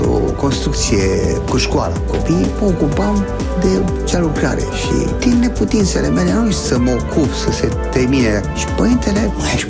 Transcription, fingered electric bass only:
\new Staff \with { instrumentName = "Fingered electric bass" } { \clef bass \time 4/4 \key g \mixolydian \tempo 4 = 125 r8 e,,16 e,,16 r8 e,,16 e,,16 r8 e,16 d,16 r8 e,16 e,16 | r8 g,,16 g,,16 r8 g,,16 g,,16 r8 g,,16 g,,16 r8 g,,16 g,,16 | r8 g,,16 g,,16 r8 g,,16 g,,16 r8 g,,16 g,,16 r8 g,,16 g,,16 | r8 d,16 d,16 r8 d,16 d,16 r8 d,16 d,16 r8 d,16 d,16 |
r8 d,16 d,16 r8 d,16 d,16 r8 d,16 d,16 r8 d,16 d,16 | }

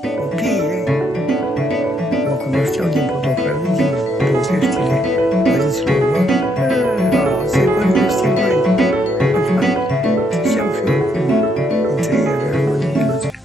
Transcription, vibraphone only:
\new Staff \with { instrumentName = "Vibraphone" } { \time 3/4 \key fis \minor \tempo 4 = 108 cis''16 r16 e''16 d''16 r16 cis''16 a'16 r16 d''16 fis''16 r16 e''16 | cis''16 r16 e''16 d''16 r16 cis''16 a'16 r16 d''16 fis''16 r16 e''16 | b'16 r16 e''16 cis''16 r16 b'16 gis'16 r16 cis''16 fis''16 r16 e''16 | b'16 r16 e''16 cis''16 r16 b'16 gis'16 r16 cis''16 fis''16 r16 e''16 |
b'16 r16 e''16 cis''16 r16 b'16 gis'16 r16 cis''16 fis''16 r16 e''16 | b'16 r16 e''16 cis''16 r16 b'16 gis'16 r16 cis''16 fis''16 r16 e''16 | b'16 r16 d''16 cis''16 r16 b'16 gis'16 r16 cis''16 e''16 r16 d''16 | b'16 r16 d''16 cis''16 r16 b'16 gis'16 r16 cis''16 e''16 r16 d''16 | }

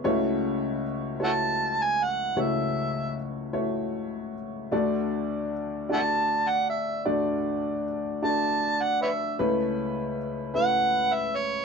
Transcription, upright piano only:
<<
  \new Staff \with { instrumentName = "Upright piano" } { \time 6/8 \key fis \minor \tempo 4. = 51 <a e' fis' cis''>4 r8 <a e' fis' cis''>4 r8 | <a e' fis' cis''>4 r8 <a e' fis' cis''>4 r8 | <a d' fis' d''>4 r8 <a d' fis' d''>4 r8 | <a d' fis' d''>4 r8 <a d' fis' d''>4 r8 |
<a cis' e' b'>4 r8 <a cis' e' b'>4 r8 | }
  \new Staff \with { instrumentName = "Upright piano" } { \clef bass \time 6/8 \key fis \minor <cis, cis>2. | <cis, cis>2. | <d, d>2. | <d, d>2. |
<cis, cis>2. | }
>>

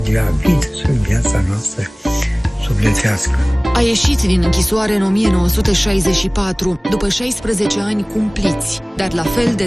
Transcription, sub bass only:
\new Staff \with { instrumentName = "Sub bass" } { \clef bass \time 4/4 \key g \mixolydian \tempo 4 = 75 g,,8 a,,16 r16 g,,16 a,,16 b,,16 r8. a,,8 g,,8. r16 | c,8 b,,16 r16 c,16 b,,16 c,16 r8. c,8 g,,8 f,,8 | r1 | }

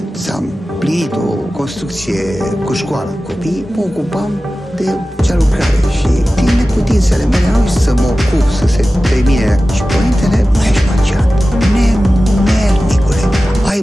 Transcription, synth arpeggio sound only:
\new Staff \with { instrumentName = "Synth arpeggio sound" } { \clef bass \time 4/4 \key c \dorian \tempo 4 = 140 r16 f16 d'16 r16 g16 f16 r16 f16 g16 r16 a16 g16 r16 f16 d'16 r16 | g16 f16 r16 f16 g16 r16 a16 g16 r16 f16 d'16 r16 g16 f16 r16 f16 | g16 r16 a16 g16 r16 f16 d'16 r2 r16 | g16 r16 a16 g16 r16 f16 d'16 r16 g16 f16 r16 f16 g16 r16 a16 g16 |
r16 f16 d'16 r16 g16 f16 r16 f16 g16 r16 a16 g16 r16 f16 d'16 r16 | g16 f16 r16 f16 g16 r16 a16 g16 r16 f16 d'16 r16 g16 f16 r16 f16 | g16 r16 a16 g16 r16 f16 d'16 r16 g16 f16 r16 bes16 g'16 r16 g16 d'16 | g16 r16 a16 g16 r16 f16 d'16 r16 g16 f16 r16 f16 g16 r16 a16 g16 | }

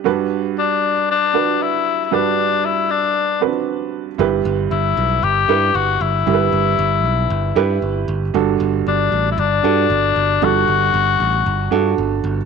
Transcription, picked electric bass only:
\new Staff \with { instrumentName = "Picked electric bass" } { \clef bass \time 4/4 \key e \minor \tempo 4 = 116 r1 | r1 | g,,8 g,,8 g,,8 b,,8 g,,8 g,8 g,,8 g,,8 | g,,8 g,,8 g,,8 b,,8 g,,8 g,8 g,,8 g,,8 |
g,,8 g,,8 g,,8 a,,8 g,,8 g,8 g,,8 g,,8 | g,,8 g,,8 g,,8 a,,8 g,,8 g,8 g,,8 g,,8 | }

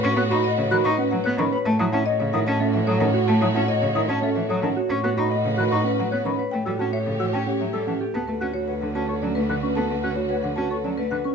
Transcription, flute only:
\new Staff \with { instrumentName = "Flute" } { \time 3/4 \key a \lydian \tempo 4 = 111 r16 fis'''16 cis'''16 dis''16 r16 fis'''16 cis'''16 fis''16 r16 fis'''16 cis'''16 b''16 | r16 dis'''16 a''16 dis''16 r16 dis'''16 a''16 e''16 r16 dis'''16 a''16 r16 | r16 dis'''16 a''16 dis''16 r16 dis'''16 a''16 e''16 r16 dis'''16 a''16 r16 | r16 fis'''16 cis'''16 dis''16 r16 fis'''16 cis'''16 fis''16 r16 fis'''16 cis'''16 r16 |
r16 e'''16 a''16 e''16 r16 e'''16 a''16 fis''16 r16 e'''16 a''16 r16 | \key d \major r8 fis'''16 r16 fis''16 r8 cis'''16 a''16 r16 fis'''16 cis'''16 | r8 fis'''16 r16 fis''16 r8 cis'''16 a''16 r16 fis'''16 cis'''16 | }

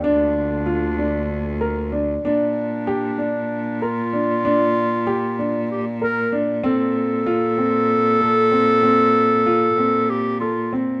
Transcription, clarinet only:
\new Staff \with { instrumentName = "Clarinet" } { \time 7/8 \key g \minor \tempo 4 = 95 d'2. r8 | d'2~ d'8 f'4~ | f'2 g'8 bes'8 r8 | a'2.~ a'8~ |
a'2 g'8 f'8 r8 | }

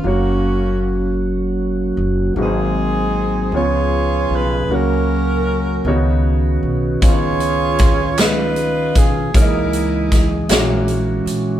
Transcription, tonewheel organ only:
<<
  \new Staff \with { instrumentName = "Tonewheel organ" } { \time 6/8 \key fis \major \tempo 4. = 52 << { fis'2. | gis'4. gis'4. | ais'4. fis'4. | eis'2. |
gis'4. fis'4. | } \\ { cis'2. | bis4. cis'4.~ | cis'2.~ | cis'2. |
dis''4. cis'4. | } >> }
  \new Staff \with { instrumentName = "Tonewheel organ" } { \clef bass \time 6/8 \key fis \major << { ais2.~ | ais4. b4. | ais4. b4.~ | b2. |
gis2. | } \\ { fis2. | fis4. eis4. | fis4. dis4.~ | dis2. |
e2. | } >> }
>>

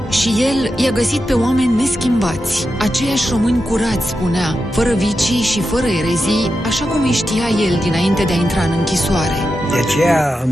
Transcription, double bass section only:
\new Staff \with { instrumentName = "Double bass section" } { \clef bass \time 12/8 \key c \major \tempo 4. = 94 f,8 r4 f,8 f,8 r8 f,8 f,8 f,8 f,8 f,8 f,8 | c,8 r4 c,8 c,8 r8 c,8 c,8 c,8 c,8 c,8 c,8 | a,,8 r4 a,,8 a,,8 r8 a,,8 a,,8 a,,8 a,,8 a,,8 a,,8 | g,,8 r4 g,,8 g,,8 r8 g,,8 g,,8 g,,8 g,,8 g,,8 g,,8 | }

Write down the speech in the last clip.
Și el i-a găsit pe oameni neschimbați, aceiași români curați, spunea, fără vicii și fără erezii, așa cum îi știa el dinainte de a intra în închisoare. De aceea